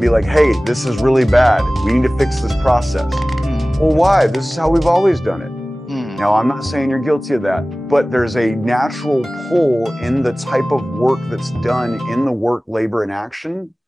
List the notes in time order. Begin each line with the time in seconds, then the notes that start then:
Already playing: D4 G4
0.01 cabasa
0.05 C2 D3 C4 E4, kick, cabasa
0.23 C3, mid tom, cabasa
0.36 G3 C5 D5, cabasa
0.53 G3 A5, closed hi-hat, cabasa
0.66 D3 D5, finger snap, cabasa
0.84 C3, closed hi-hat, cabasa
0.97 D3 E5, kick, cabasa
1.15 cabasa
1.21 closed hi-hat
1.28 E2 C3 E5, kick, cabasa
1.45 C5, closed hi-hat, cabasa
1.59 C2 D3 C5 D6, kick
1.76 C3 A5, closed hi-hat, mid tom, cabasa
1.79 closed hi-hat
1.83 closed hi-hat
1.86 G3 D6, finger snap, closed hi-hat, cabasa
1.93 closed hi-hat
1.98 closed hi-hat
2.02 closed hi-hat
2.06 G3, cabasa
2.19 D3 G5, cabasa
2.37 C3, closed hi-hat, cabasa
2.50 D3 E5, kick, cabasa
2.68 closed hi-hat, mid tom, cabasa
2.81 C3 D5, cabasa
2.84 cabasa
2.87 cabasa
2.90 cabasa
2.92 cabasa
2.96 A5, closed hi-hat, cabasa
2.99 cabasa
3.12 D3 C5, finger snap, cabasa
3.17 finger snap
3.22 finger snap
3.29 C3, finger snap, closed hi-hat, cabasa
3.32 finger snap
3.38 finger snap
3.42 G3 D5 E5, cabasa
3.59 G3, closed hi-hat, cabasa
3.73 D3, kick, cabasa
3.90 C3 C5, closed hi-hat, cabasa
3.99 closed hi-hat
4.03 D3 E5, kick, cabasa
4.09 closed hi-hat, cabasa
4.21 D5, closed hi-hat, cabasa
4.24 cabasa
4.28 cabasa
4.31 C3 A5, finger snap, cabasa
4.35 cabasa
4.47 cabasa
4.51 finger snap, closed hi-hat, cabasa
4.64 G1 D3 C5, cabasa
4.75 cabasa
4.82 C3, closed hi-hat, cabasa
4.85 cabasa
4.95 D3 A#3 G4 A4 D5, cabasa
5.13 mid tom, cabasa
5.26 G3, cabasa
5.43 D3, cabasa
5.57 A#3, cabasa
5.74 A#3, cabasa
5.87 G3
5.96 cabasa
6.04 D3, cabasa
6.18 G3 C5, cabasa
6.35 cabasa
6.48 D3, cabasa
6.65 mid tom, cabasa
6.79 G3, cabasa
6.96 D3, cabasa
7.09 A#3, cabasa
7.27 A#3, cabasa
7.40 G3, cabasa
7.57 D3, mid tom, cabasa
7.71 G3, cabasa
7.88 cabasa
8.01 D3, cabasa
8.18 mid tom, cabasa
8.32 G3, cabasa
8.49 D3, cabasa
8.63 A#3, cabasa
8.80 A#3, cabasa
8.93 G3 D5, cabasa
9.11 D3, cabasa
9.24 G3 F5, cabasa
9.42 cabasa
9.55 D3, cabasa
9.72 cabasa
9.85 C3 E3 A3 E4 E5, cabasa
10.03 C3, mid tom, cabasa
10.16 C4, cabasa
10.33 C4, cabasa
10.47 E3 C5, cabasa
10.64 C3, cabasa
10.78 E3, cabasa
10.95 cabasa
11.08 C3 A4, cabasa
11.25 cabasa
11.38 E3 C5, cabasa
11.47 cabasa
11.55 C3, mid tom
11.68 C4 E5, cabasa
11.86 C4, cabasa
11.99 E3 C5, cabasa
12.17 C3, cabasa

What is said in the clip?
be like, hey, this is really bad. We need to fix this process. Hmm. Well, why? This is how we've always done it. Hmm. Now, I'm not saying you're guilty of that, but there's a natural pull in the type of work that's done in the work, labor, and action